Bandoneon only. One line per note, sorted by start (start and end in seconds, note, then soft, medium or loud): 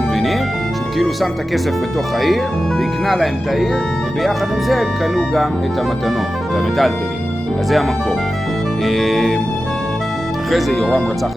0.07 0.14 D5 medium
0.24 0.38 E5 loud
0.39 0.69 F5 loud
0.73 1.18 C#5 medium
1.71 2.05 A4 medium
2.04 2.34 D5 loud
2.37 2.71 C#5 medium
2.70 3.15 B4 medium
3.71 4.03 A4 medium
4.03 4.09 D5 medium
4.19 4.26 E5 loud
4.35 5.30 D5 medium
5.69 5.85 A4 medium
5.85 5.92 C5 loud
6.02 6.35 D5 loud
6.34 6.40 C5 medium
6.41 6.47 A#4 medium
6.48 6.67 C5 medium
6.67 7.12 A#4 medium
7.67 7.96 A4 medium
8.00 8.14 D5 medium
8.16 8.30 F5 loud
8.32 8.62 E5 loud
8.65 8.79 D5 medium
8.81 8.88 E5 medium
8.98 9.29 C#5 medium
9.66 9.96 C#5 medium
10.00 10.30 E5 medium
10.34 10.64 D5 medium
10.66 11.12 C5 medium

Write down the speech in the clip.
מבינים? שהוא כאילו שם את הכסף בתוך העיר, והקנה להם את העיר, וביחד עם זה הם קנו גם את המתנות, את המטלטלין. אז זה המקור. אה, אחרי זה יורם רצח